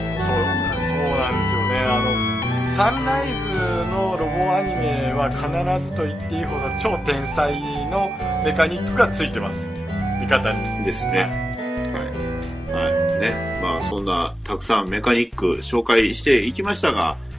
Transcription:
Already playing: harpsichord E3, cello E3, violin E5
0.16 cello F#2, harpsichord F#2 A3 D4 F#4, flute F#4, violin A5
0.45 flute F#4
0.73 cello E2, harpsichord E2, flute B4, violin G5
0.82 violin A5
0.90 violin G5
0.97 violin A5
1.06 violin G5
1.30 cello G2, harpsichord G2 B3 E4 G4, flute A4, violin B5
1.59 flute G4
1.85 cello A2, harpsichord A2 A3 E4 A4, flute F#4, violin C#6
2.15 flute E4
2.42 harpsichord B2, cello B2, flute G4, violin G5
2.51 violin A5
2.58 violin G5
2.66 violin A5
2.74 violin G5
2.97 harpsichord D3 G4 D5, cello D3, flute G4, violin B5
3.25 violin G5
3.54 harpsichord A2 A3 G4 C#5, cello A2, flute A4, violin F#5
3.84 violin E5
4.14 harpsichord D3, cello D3, violin D5, flute F#5
4.74 cello B2, harpsichord B2 A3 F#4 D5
5.32 cello C#3, harpsichord C#3 A3 F#4 D5
5.90 cello G2, harpsichord G2, violin B4, flute D5
6.18 flute E5
6.33 flute F#5
6.47 cello F#2, harpsichord F#2 B3 G4 D5, flute G5
7.03 harpsichord E2 B3 G4 D5, cello E2, flute B5
7.19 flute G5
7.32 flute A5
7.46 flute G5
7.61 harpsichord D2, cello D2, violin F#4, flute A5
7.75 flute F#5
7.90 flute G5
8.18 cello F#2, harpsichord F#2 C4 A4 D5, violin A4, flute F#5
8.57 flute E5
8.74 cello G2, harpsichord G2 B3 G4 B4, violin B4, flute D5
8.82 flute E5
8.90 flute D5
8.99 flute E5
9.04 violin F#4, flute D5
9.30 cello E2, harpsichord E2, violin G4, flute B4
9.62 violin A4
9.87 cello G2, harpsichord G2 B3 G4 B4, violin G4, flute E5
10.02 flute F#5
10.14 flute G5
10.29 flute A5
10.44 cello A2, harpsichord A2 B3 G4 B4, violin B4, flute G5
10.99 cello B2, harpsichord B2, flute F#5
11.29 flute E5
11.57 cello B3, harpsichord B3 D#4 A4, violin B4, flute D#5
11.94 flute C5
12.11 cello E2, harpsichord E2 B3 E4 G4, violin G4, flute B4
12.67 harpsichord E2, cello E2, violin A4, flute C#5
12.98 violin B4
13.24 harpsichord E3 A3 E4 G4, cello E3, flute E5
13.80 harpsichord F#2 A3 D4 F#4, cello F#2, violin A4, flute A5

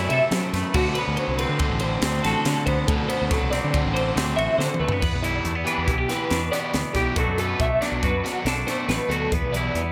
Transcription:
Already playing: clean electric guitar F#2 F#3 A3 E4 A4, overdriven electric guitar F#3 A3 C#4 F#4
0.09 fingered electric bass C3, clean electric guitar A4 E5, ride
0.31 clean electric guitar F#2 C5, fingered electric bass F#3, snare, ride
0.53 fingered electric bass F#2, clean electric guitar A3 B4, snare, ride
0.74 fingered electric bass D2, overdriven electric guitar D3 A3 C4 F#4, clean electric guitar D3 F#4, kick, crash
0.94 clean electric guitar B4, ride
0.99 clean electric guitar B3
1.07 fingered electric bass D2
1.16 clean electric guitar F#3 C5, ride
1.28 fingered electric bass C2
1.38 clean electric guitar C4 B4, ride
1.49 fingered electric bass D3
1.59 overdriven electric guitar D3 A3 C4 F#4, clean electric guitar A4, kick, ride
1.70 fingered electric bass A1
1.80 clean electric guitar D3 C5, ride
2.02 fingered electric bass D2, clean electric guitar C4, snare, ride
2.23 fingered electric bass A1, clean electric guitar F#4 A4, snare, ride
2.45 fingered electric bass D3, clean electric guitar D3, snare, ride
2.66 fingered electric bass D2, clean electric guitar B3 C5, kick, ride
2.87 fingered electric bass D2, overdriven electric guitar D3 A3 C4 F#4, clean electric guitar D3 A4, kick, ride
3.08 clean electric guitar B3 C5, ride
3.22 fingered electric bass D2
3.30 clean electric guitar F#3 A4, kick, snare, ride
3.42 fingered electric bass C2
3.51 clean electric guitar C4 D5, snare, ride
3.64 fingered electric bass D3
3.73 overdriven electric guitar D3 A3 C4 F#4, kick, ride
3.85 fingered electric bass A1
3.93 clean electric guitar D3 C5, ride
4.15 fingered electric bass D2, clean electric guitar C4 D5, snare, ride
4.36 fingered electric bass A1, clean electric guitar F#4 E5, ride
4.57 fingered electric bass D3, clean electric guitar D3 C5, snare
4.74 mid tom
4.79 fingered electric bass D2, clean electric guitar A3 B4
4.88 clean electric guitar B3, floor tom
5.00 clean electric guitar E2 B3 B4, fingered electric bass E2, kick, crash
5.13 fingered electric bass B1
5.22 overdriven electric guitar E3 B3 E4 G4, clean electric guitar E4 D5, closed hi-hat
5.45 fingered electric bass E2, clean electric guitar A3, closed hi-hat
5.55 clean electric guitar B3
5.65 clean electric guitar E3 D4 B4, overdriven electric guitar E3 B3 E4 G4, closed hi-hat
5.78 fingered electric bass E2
5.86 fingered electric bass B1, clean electric guitar E4 G4, kick, closed hi-hat
5.98 clean electric guitar G4
6.09 overdriven electric guitar E3 B3 E4 G4, clean electric guitar B4, snare, closed hi-hat
6.30 fingered electric bass E2, clean electric guitar B2 D4, snare, closed hi-hat
6.51 overdriven electric guitar E3 B3 E4 G4, clean electric guitar B3 D5, snare, closed hi-hat
6.73 fingered electric bass D2, clean electric guitar E2 B3, snare, closed hi-hat
6.93 fingered electric bass B1, overdriven electric guitar E3 B3 E4 G4, clean electric guitar G4, kick, snare, closed hi-hat
7.16 fingered electric bass B1, clean electric guitar B2 F#3 A3 D4 F#4 A4, kick, closed hi-hat
7.27 fingered electric bass F#2
7.37 overdriven electric guitar F#3 B3 D4 F#4, clean electric guitar A4 B4, closed hi-hat
7.60 fingered electric bass B1, clean electric guitar A3 E5, kick, closed hi-hat
7.81 clean electric guitar F#3 D4 D5, overdriven electric guitar F#3 B3 D4 F#4, snare, closed hi-hat
7.92 fingered electric bass B1
8.03 fingered electric bass F#2, clean electric guitar F#4 B4, kick, closed hi-hat
8.24 overdriven electric guitar F#3 B3 D4 F#4, clean electric guitar F#4, snare, closed hi-hat
8.45 fingered electric bass B1, clean electric guitar F#2 D4 A4, snare, closed hi-hat
8.67 overdriven electric guitar F#3 B3 D4 F#4, clean electric guitar A3 C5, snare, closed hi-hat
8.88 fingered electric bass A1, clean electric guitar B2 A3 B4, snare, closed hi-hat
9.08 fingered electric bass D2, overdriven electric guitar F#3 B3 D4 F#4, clean electric guitar F#4 A4, closed hi-hat
9.31 fingered electric bass E2, clean electric guitar E2 B3 B4, kick, closed hi-hat
9.42 fingered electric bass B1
9.52 overdriven electric guitar E3 G3 B3 E4, clean electric guitar D5, closed hi-hat
9.56 clean electric guitar E4
9.74 fingered electric bass E2, clean electric guitar B3, closed hi-hat

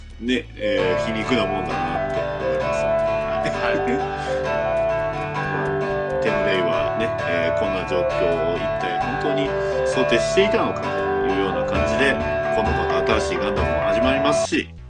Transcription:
0.60 flute C5
0.78 bouzouki A2 D3 A3 F#4
0.82 flute D5
1.04 flute E5
1.23 bouzouki A2 D3 A3 F#4
1.49 flute F#5
1.69 bouzouki G2 D3 B3 G4, flute G5
1.96 flute E5
2.14 bouzouki G2 D3 B3 G4, flute D5
2.40 bouzouki G2 D3 B3 G4, flute C5
2.60 bouzouki A2 D3 A3 F#4, flute D5
2.88 flute E5
3.06 bouzouki A2 D3 A3 F#4
3.32 flute F#5
3.42 flute D5
3.53 bouzouki G2 D3 B3 G4, flute D5
3.78 flute F#5
3.99 bouzouki G2 D3 B3 G4, flute G5
4.27 flute C5
4.44 bouzouki A2 D3 A3 F#4
4.48 flute D5
4.64 flute F#5
4.72 flute E5
4.89 bouzouki A2 D3 A3 F#4
5.13 bouzouki A2 D3 A3 F#4, flute F#5
5.35 bouzouki G2 D3 B3 G4, flute G5
5.61 flute E5
5.81 bouzouki G2 D3 B3 G4, flute D5
6.08 flute C5
6.26 bouzouki A2 D3 A3 F#4, flute D5
6.51 flute E5
6.72 bouzouki A2 D3 A3 F#4, flute D5
6.85 flute F#5
6.98 flute E5
7.18 bouzouki A2 D3 A3 F#4, flute D5
7.63 bouzouki A2 D3 A3 F#4
7.88 flute C5
8.09 bouzouki A2 D3 A3 F#4, flute D5
8.34 flute E5
8.55 bouzouki A2 D3 A3 F#4
8.80 bouzouki A2 D3 A3 F#4, flute F#5
9.00 bouzouki G2 D3 B3 G4, flute G5
9.26 flute E5
9.45 bouzouki G2 D3 B3 G4, flute D5
9.70 bouzouki G2 D3 B3 G4, flute C5
9.92 bouzouki A2 D3 A3 F#4, flute D5
10.16 flute E5
10.38 bouzouki A2 D3 A3 F#4
10.60 flute F#5
10.70 flute D5
10.81 bouzouki G2 D3 B3 G4, flute D5
11.06 flute F#5
11.29 bouzouki G2 D3 B3 G4, flute G5
11.53 flute C5
11.73 bouzouki A2 D3 A3 F#4, flute D5, bodhran
11.98 flute E5, bodhran
12.20 bouzouki A2 D3 A3 F#4, bodhran
12.43 bouzouki A2 D3 A3 F#4, flute F#5, bodhran
12.64 bouzouki G2 D3 B3 G4, flute G5, bodhran
12.90 flute E5, bodhran
13.11 bouzouki G2 D3 B3 G4, flute D5, bodhran
13.36 flute C5, bodhran
13.56 bouzouki A2 D3 A3 F#4, flute D5, bodhran
13.82 flute E5, bodhran
14.01 bouzouki A2 D3 A3 F#4, flute D5, bodhran
14.15 flute F#5
14.26 bouzouki A2 D3 A3 F#4, flute E5, bodhran

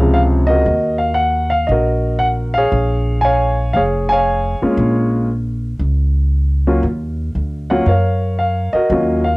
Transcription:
Already playing: upright bass C#2, grand piano G#4 C#5 F5
0.01 grand piano C3 C#3 F3 G#3
0.14 grand piano F5
0.47 grand piano F#4 A#4 D#5
0.66 upright bass D#2
0.98 grand piano F5
1.14 grand piano F#5
1.50 grand piano F5
1.67 upright bass A#1, grand piano D#5
1.71 grand piano F#4 A#4
2.19 grand piano F#5
2.54 grand piano G#4 F5
2.58 grand piano C#5
2.72 upright bass A#1
3.21 grand piano C#5 F5 G#5
3.73 upright bass F1, grand piano G#4 C#5 F5
4.09 grand piano C#5 F5 G#5
4.62 grand piano G#3 A#3 C#4 F4, muted upright bass stroke
4.77 upright bass A#1
5.79 upright bass C#2
6.67 grand piano F#3 A#3 C#4 F4
6.83 upright bass D#2
7.35 upright bass D2
7.70 grand piano F#3 A#3 C#4 F4 F#5
7.86 upright bass F#2, grand piano A#4 C#5 F5
8.39 grand piano F5
8.73 grand piano F#4 A#4 D#5, muted upright bass stroke
8.90 upright bass D#2, grand piano F#3 A#3 C#4 F4
9.24 grand piano F5

